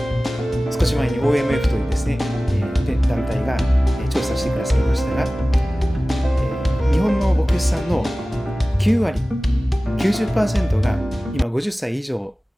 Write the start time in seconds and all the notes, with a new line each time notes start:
Already playing: A#2 A3 D4 G4 C5
0.11 A#2
0.24 A3 C4 D4 F4, snare, closed hi-hat
0.39 F4 A4
0.52 A#2, closed hi-hat
0.66 A3 C4 D4 E4, muted upright bass stroke
0.80 A#2, kick, closed hi-hat
0.96 A#4
1.08 C4, closed hi-hat
1.22 A#2 A3 C4 D4 E4 C5
1.36 muted upright bass stroke, snare, closed hi-hat
1.50 A#2 A#3 A#4
1.64 D3 A3 C4 D4 G4, kick, closed hi-hat
1.92 G4, kick, closed hi-hat
2.05 A#2
2.19 A3 C4 D4 G4, snare, closed hi-hat
2.34 F4
2.47 G2, snare, closed hi-hat
2.61 A3 C4 D4 F4
2.75 C2 B2 C3 G3 D4 E4, kick, closed hi-hat
2.88 C2
3.03 C4 D5, kick, closed hi-hat
3.16 G3 B3 D4 E4, muted upright bass stroke
3.30 C2 G5, closed hi-hat
3.45 B3
3.59 C2 G3 B3 D4 E4, kick, closed hi-hat
3.87 G4, snare, closed hi-hat
4.00 C2
4.14 G3 B3 D4 G4 C5, snare, closed hi-hat
4.29 E4
4.42 C2, closed hi-hat
4.56 G3 B3 D4 E4, muted upright bass stroke
4.70 C2 A#4, kick, closed hi-hat
4.98 C4 C5, closed hi-hat
5.11 C2 G3 B3 D4 E4
5.25 muted upright bass stroke, closed hi-hat
5.39 C2 B3
5.53 E2 G3 B3 D4 G4, kick, closed hi-hat
5.81 G4, kick, closed hi-hat
5.95 C2
6.09 G3 B3 D4 G4, snare, closed hi-hat
6.23 E4 C5
6.37 C3, closed hi-hat
6.51 G3 B3 D4 E4
6.65 C2, kick, closed hi-hat
6.79 C2 A#4
6.93 C4, kick, closed hi-hat
7.06 G3 B3 D4 G4 C5, muted upright bass stroke
7.21 C2, snare, closed hi-hat
7.35 B3
7.48 C2 G3 A#3 D4 F4, kick, crash
7.77 G4, closed hi-hat
7.90 A2
8.04 G3 A#3 D4 G4 F5, snare, closed hi-hat
8.19 F4
8.31 A#1 G3 A#3 D4 F4 E5, closed hi-hat
8.45 G3 A#3 D4 G4
8.60 D5, kick, closed hi-hat
8.73 G2
8.88 C4, closed hi-hat
9.15 C3, closed hi-hat
9.31 A#3
9.44 C2, kick, closed hi-hat
9.72 G4, kick, closed hi-hat
9.86 A2 G3 A#3 D4 F4
10.00 F5, snare, closed hi-hat
10.14 G3 A#3 D4 E4 F4
10.27 A#1 E5, closed hi-hat
10.41 D4
10.55 D5, kick, closed hi-hat
10.70 G2
10.83 G3 A#3 C4 D4 F4, kick, closed hi-hat
10.97 G3 A#3 D4 F4
11.11 E2, snare, closed hi-hat
11.26 A#3
11.39 F2 G3 A#3 C4 D#4